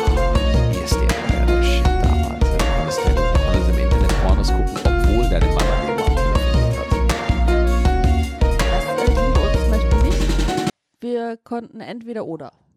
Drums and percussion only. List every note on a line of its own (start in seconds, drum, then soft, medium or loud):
0.04 kick loud
0.04 closed hi-hat medium
0.10 closed hi-hat soft
0.17 closed hi-hat medium
0.35 kick loud
0.35 closed hi-hat medium
0.54 kick loud
0.54 closed hi-hat medium
0.73 closed hi-hat medium
0.91 kick loud
0.91 closed hi-hat medium
1.10 snare loud
1.10 clap loud
1.29 kick loud
1.48 closed hi-hat medium
1.67 open hi-hat medium
1.85 kick loud
1.85 closed hi-hat medium
2.04 kick loud
2.04 closed hi-hat medium
2.09 closed hi-hat medium
2.13 closed hi-hat soft
2.18 closed hi-hat soft
2.23 closed hi-hat medium
2.41 kick loud
2.41 closed hi-hat soft
2.51 closed hi-hat medium
2.60 snare loud
2.60 clap loud
2.98 closed hi-hat medium
3.04 kick loud
3.04 closed hi-hat medium
3.10 closed hi-hat soft
3.17 closed hi-hat medium
3.35 kick loud
3.35 closed hi-hat medium
3.54 kick loud
3.54 closed hi-hat medium
3.59 closed hi-hat medium
3.63 closed hi-hat medium
3.68 closed hi-hat medium
3.73 closed hi-hat medium
3.91 kick loud
3.91 closed hi-hat soft
3.98 kick loud
3.98 closed hi-hat medium
4.04 closed hi-hat medium
4.10 snare loud
4.10 clap loud
4.29 kick loud
4.48 closed hi-hat medium
4.67 open hi-hat medium
4.76 cross-stick loud
4.85 kick loud
4.85 closed hi-hat medium
5.04 kick loud
5.04 closed hi-hat medium
5.09 closed hi-hat medium
5.13 closed hi-hat soft
5.18 closed hi-hat soft
5.23 closed hi-hat medium
5.41 kick loud
5.41 closed hi-hat soft
5.51 closed hi-hat medium
5.60 snare loud
5.60 clap loud
5.98 closed hi-hat medium
6.04 kick loud
6.04 closed hi-hat medium
6.10 closed hi-hat soft
6.17 closed hi-hat medium
6.35 kick loud
6.35 closed hi-hat medium
6.54 kick loud
6.54 closed hi-hat medium
6.73 closed hi-hat medium
6.91 kick loud
6.91 closed hi-hat medium
7.10 snare loud
7.10 clap loud
7.29 kick loud
7.48 closed hi-hat medium
7.67 open hi-hat medium
7.85 kick loud
7.85 closed hi-hat medium
8.04 kick loud
8.04 closed hi-hat medium
8.09 closed hi-hat medium
8.13 closed hi-hat soft
8.18 closed hi-hat soft
8.23 closed hi-hat medium
8.41 kick loud
8.41 closed hi-hat soft
8.51 closed hi-hat medium
8.60 snare loud
8.60 clap loud
8.98 closed hi-hat medium
9.04 kick loud
9.04 closed hi-hat medium
9.10 closed hi-hat soft
9.17 closed hi-hat medium
9.35 kick loud
9.35 closed hi-hat medium
9.54 kick loud
9.54 closed hi-hat medium
9.59 closed hi-hat medium
9.63 closed hi-hat medium
9.68 closed hi-hat medium
9.73 closed hi-hat medium
9.91 kick loud
9.91 closed hi-hat soft
9.98 kick loud
9.98 closed hi-hat medium
10.04 closed hi-hat medium
10.10 snare medium
10.20 snare medium
10.29 snare medium
10.38 snare medium
10.48 snare medium
10.57 snare medium
10.66 snare loud